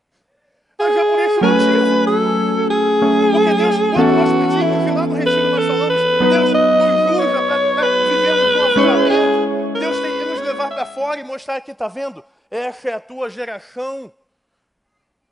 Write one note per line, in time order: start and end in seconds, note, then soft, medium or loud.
0.80 1.39 G#4 medium
1.41 2.98 F#3 medium
1.41 2.99 A3 medium
1.41 2.99 C#4 medium
1.41 2.03 B4 medium
1.41 3.00 G#5 medium
2.07 2.67 A4 medium
2.70 3.94 G#4 medium
3.02 3.98 F#3 soft
3.02 3.98 A3 soft
3.02 3.97 C#4 soft
3.02 3.98 G#4 soft
3.96 6.17 E3 medium
3.96 6.17 B3 medium
3.96 6.18 C#4 medium
3.96 4.63 F#4 medium
3.96 6.18 A4 medium
4.62 4.99 E4 medium
5.26 5.60 B4 medium
5.58 5.89 A4 medium
5.90 6.50 B4 medium
6.20 8.72 F#3 medium
6.20 8.73 B3 medium
6.20 8.73 D#4 medium
6.20 8.74 B4 medium
6.55 7.21 D#5 loud
7.19 7.84 C#5 medium
7.82 9.09 B4 loud
8.76 10.96 G#3 medium
8.76 10.96 C#4 medium
8.76 8.84 D#4 soft
8.76 10.97 C#5 medium
8.84 11.00 E4 medium
9.10 9.44 G#4 loud
9.75 10.40 B4 medium
10.38 10.69 C#5 loud
10.71 11.29 E5 loud
11.00 11.64 G#3 soft
11.00 11.64 C#4 soft
11.00 11.65 E4 soft
11.00 11.65 C#5 medium